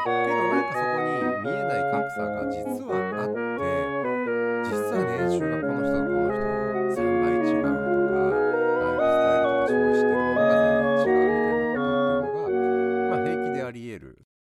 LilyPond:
<<
  \new Staff \with { instrumentName = "Flute" } { \time 6/8 \key fis \major \tempo 4. = 87 fis''8 ais''8 gis''8 gis''8 fis''8 dis''8 | eis''2~ eis''8 r8 | fis''8 gis''8 ais''8 cis'''4 b''8 | ais''4 gis''8 fis''8 eis''8 dis''8 |
cis''4 eis''8 gis''4 fis''8 | eis''4 dis''8 cis''8 eis''8 fis''8 | gis''8 ais''8 b''8 dis'''4 cis'''8 | gis''4 b''8 dis'''4 cis'''8 |
fis''8 gis''8 ais''8 cis'''4 gis''8 | fis''2~ fis''8 r8 | }
  \new Staff \with { instrumentName = "Oboe" } { \time 6/8 \key fis \major cis''4. dis''4. | eis''2~ eis''16 r8. | fis'8 gis'8 ais'8 cis''4 b'8 | ais'4 gis'8 fis'8 eis'8 dis'8 |
eis''4. dis''4. | cis''4. eis''4. | eis''4. fis''4. | gis''2. |
ais''4. eis''4 r8 | fis''2~ fis''8 r8 | }
  \new Staff \with { instrumentName = "French horn" } { \time 6/8 \key fis \major r4 cis'16 r4 r16 b16 r16 | r4 gis16 r16 gis8 cis'8 b8 | fis'8 gis'8 ais'8 cis''4 b'8 | ais'4 gis'8 fis'8 eis'8 dis'8 |
cis'4 eis'8 gis'4 fis'8 | eis'4 dis'8 cis'8 eis'8 fis'8 | gis'8 ais'8 b'8 dis''4 cis''8 | gis'4 b'8 dis''4 cis''8 |
fis'8 gis'8 ais'8 cis''4 gis'8 | fis'2~ fis'8 r8 | }
  \new Staff \with { instrumentName = "Clarinet" } { \time 6/8 \key fis \major r4 fis'16 r4 r16 dis'16 r16 | r4 cis'16 r4 r16 cis'16 r16 | fis8 gis8 ais8 cis'4 b8 | ais4 gis8 fis8 eis8 dis8 |
gis2. | ais4. gis4. | dis'4. cis'4. | b4. ais4. |
ais4. b4 r8 | ais2~ ais8 r8 | }
  \new Staff \with { instrumentName = "Bassoon" } { \clef bass \time 6/8 \key fis \major ais,4. b,4. | cis4. gis,4. | fis,8 gis,8 ais,8 cis4 b,8 | ais,4 gis,8 fis,8 eis,8 dis,8 |
cis4. bis,4. | cis2. | b,4. ais,4. | b,4. cis4. |
dis4. cis4 r8 | fis,2~ fis,8 r8 | }
>>